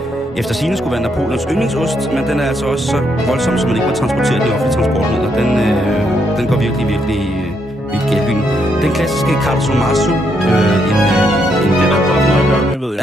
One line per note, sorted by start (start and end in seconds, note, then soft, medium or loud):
0.00 0.30 E1 medium
0.00 0.30 E2 medium
0.00 0.11 C#3 medium
0.00 0.29 C#4 medium
0.00 0.29 A4 medium
0.00 0.29 C#5 medium
0.00 0.30 E5 medium
0.12 0.21 C#3 medium
0.33 1.54 E1 medium
0.33 1.54 E2 medium
0.33 0.95 B3 medium
0.33 2.74 G#4 medium
0.33 1.52 B4 medium
0.33 1.53 E5 medium
0.43 0.48 A3 medium
0.54 0.77 G#3 medium
0.75 0.85 F#3 medium
0.85 0.90 E3 medium
0.95 1.15 G#3 medium
0.95 2.75 C#4 medium
1.16 1.25 F#3 medium
1.37 1.46 E3 medium
1.46 1.51 F#3 medium
1.56 2.76 C#2 medium
1.56 2.13 C#3 medium
1.56 1.66 E3 medium
1.56 2.75 E5 medium
1.56 2.74 G#5 medium
1.76 1.96 D#3 medium
1.96 2.08 C#3 medium
2.06 2.18 D#3 medium
2.16 2.38 E3 medium
2.36 2.56 C#3 medium
2.56 2.77 C#3 medium
2.78 3.28 E1 medium
2.78 3.28 E2 medium
2.78 3.37 B3 medium
2.88 2.93 C#4 medium
2.97 3.19 B3 medium
3.18 3.27 A3 medium
3.18 3.27 G#4 medium
3.18 3.27 E5 medium
3.18 3.28 G#5 medium
3.27 3.32 G#3 medium
3.37 3.90 F#1 medium
3.37 3.89 F#2 medium
3.37 3.59 B3 loud
3.37 3.98 D#4 medium
3.57 3.78 A3 medium
3.78 3.90 F#3 loud
3.78 3.89 A4 medium
3.78 3.89 C#5 medium
3.78 3.89 F#5 medium
3.89 3.99 A3 medium
3.99 4.51 C#2 medium
3.99 4.61 C#4 medium
4.09 4.14 C#4 loud
4.19 4.28 B3 loud
4.39 4.52 A3 loud
4.39 4.50 G#4 medium
4.39 4.50 E5 medium
4.39 4.50 G#5 medium
4.50 4.59 G#3 loud
4.60 5.13 D#2 medium
4.60 4.81 C4 loud
4.60 5.23 C4 medium
4.81 4.91 A3 medium
5.01 5.06 G#3 medium
5.01 5.12 F#4 medium
5.01 5.12 D#5 medium
5.01 5.13 G#5 medium
5.12 5.23 F#3 medium
5.22 5.81 C#2 medium
5.22 5.82 C#2 medium
5.22 5.84 C#4 medium
5.22 5.81 E4 medium
5.22 5.82 E5 medium
5.22 5.82 G#5 medium
5.32 5.45 A3 loud
5.44 5.66 G#3 medium
5.64 5.75 F#3 medium
5.75 5.86 E3 medium
5.85 6.48 G#1 medium
5.85 6.48 G#2 medium
5.85 6.07 G#3 loud
5.85 6.48 C4 medium
5.85 6.49 D#4 medium
5.85 6.48 D#5 medium
5.85 6.48 G#5 medium
6.05 6.18 F#3 medium
6.17 6.26 E3 medium
6.27 6.37 D#3 medium
6.48 7.58 C#2 medium
6.48 7.55 C#3 medium
6.48 7.10 C#3 medium
6.48 7.56 C#4 medium
6.48 7.44 E4 medium
6.48 7.56 E5 medium
6.48 7.56 G#5 medium
7.78 8.39 C#2 medium
7.78 8.44 C#3 medium
7.78 8.38 C#3 medium
7.78 8.38 G#3 medium
7.78 8.38 C#4 medium
7.78 8.39 G#4 medium
7.89 7.99 F#5 medium
7.89 7.95 F#5 medium
7.89 7.99 F#6 medium
7.99 8.21 E5 medium
7.99 8.23 E5 medium
7.99 8.21 E6 medium
8.19 8.25 D#5 medium
8.19 8.33 D#5 medium
8.19 8.31 D#6 medium
8.31 8.42 C#5 medium
8.31 8.43 C#5 medium
8.31 8.42 C#6 medium
8.41 9.04 D#2 medium
8.41 9.04 D#3 medium
8.41 9.04 F#3 medium
8.41 9.06 F#3 medium
8.41 9.06 C4 medium
8.41 9.04 G#4 medium
8.41 9.01 C5 medium
8.41 8.50 E5 loud
8.41 8.49 E5 loud
8.41 8.63 E6 loud
8.62 8.84 D#5 medium
8.62 8.69 D#5 medium
8.62 8.84 D#6 medium
8.84 8.96 C#5 medium
8.84 8.95 C#5 medium
8.84 8.95 C#6 loud
8.94 8.98 D#5 medium
8.94 9.07 D#5 medium
8.94 9.05 D#6 medium
9.04 9.66 C#2 medium
9.04 9.66 C#3 medium
9.04 9.66 E3 medium
9.04 9.67 E3 medium
9.04 9.68 C#4 medium
9.04 9.66 G#4 medium
9.04 9.12 C#5 medium
9.04 9.28 C#5 medium
9.04 9.67 C#5 medium
9.04 9.25 C#6 loud
9.25 9.45 B4 medium
9.25 9.47 B4 medium
9.25 9.46 B5 loud
9.45 9.56 A4 medium
9.45 9.59 A4 medium
9.45 9.56 A5 medium
9.56 9.66 B4 medium
9.56 9.70 B4 medium
9.56 9.67 B5 medium
9.66 10.29 G#1 medium
9.66 10.29 G#2 medium
9.66 10.31 E3 medium
9.66 10.29 E3 medium
9.66 10.29 C#4 medium
9.66 10.32 G#4 medium
9.66 10.29 G#4 medium
9.66 9.74 C#5 medium
9.66 9.88 C#5 medium
9.66 10.28 E5 medium
9.66 9.88 C#6 loud
9.87 9.95 G#4 medium
9.87 10.09 G#4 medium
9.87 10.07 G#5 loud
10.08 10.16 G#4 medium
10.08 10.29 G#4 medium
10.08 10.16 G#5 loud
10.29 10.89 F#1 medium
10.29 10.89 F#2 medium
10.29 10.89 F#3 medium
10.29 10.91 F#3 medium
10.29 10.89 C#4 medium
10.29 10.92 A4 medium
10.29 10.90 A4 medium
10.29 10.90 D#5 loud
10.39 10.49 G#5 medium
10.39 10.44 G#6 loud
10.49 10.70 F#5 medium
10.49 10.56 F#5 medium
10.49 10.70 F#6 loud
10.70 10.80 E5 medium
10.70 10.75 E5 medium
10.70 10.80 E6 loud
10.80 10.85 D#5 medium
10.80 10.91 D#5 medium
10.80 10.90 D#6 loud
10.90 11.50 G#1 medium
10.90 11.50 G#2 medium
10.90 11.52 F3 medium
10.90 11.51 C#4 medium
10.90 11.53 B4 medium
10.90 11.54 B4 medium
10.90 11.50 C#5 loud
10.90 11.10 G#5 loud
10.90 11.13 G#5 loud
10.90 11.10 G#6 loud
11.10 11.30 F#5 medium
11.10 11.31 F#5 loud
11.10 11.31 F#6 loud
11.30 11.41 F5 medium
11.30 11.36 F5 loud
11.30 11.41 F6 loud
11.40 11.51 F#5 loud
11.40 11.50 F#5 medium
11.40 11.51 F#6 loud
11.50 12.12 F#1 loud
11.50 12.11 F#2 loud
11.50 12.72 F#3 medium
11.50 12.73 F#3 medium
11.50 12.71 C#4 medium
11.50 12.73 A4 medium
11.50 12.71 B4 loud
11.50 11.58 E5 loud
11.50 11.57 E5 loud
11.50 11.59 E6 loud
11.71 11.93 D#5 medium
11.71 11.91 D#5 loud
11.71 11.91 D#6 loud
11.92 12.02 C#5 loud
11.92 12.01 C#5 loud
11.92 11.96 C#6 loud
12.01 12.06 D#5 medium
12.01 12.12 D#5 medium
12.01 12.13 D#6 loud
12.11 12.72 C#2 loud
12.11 12.72 C#2 medium
12.11 12.32 E5 loud
12.11 12.33 E5 loud
12.11 12.33 E6 loud
12.32 12.38 C#5 medium
12.32 12.52 C#5 loud
12.32 12.51 C#6 loud
12.52 12.58 C#5 loud
12.52 12.61 C#5 loud
12.52 12.60 C#6 loud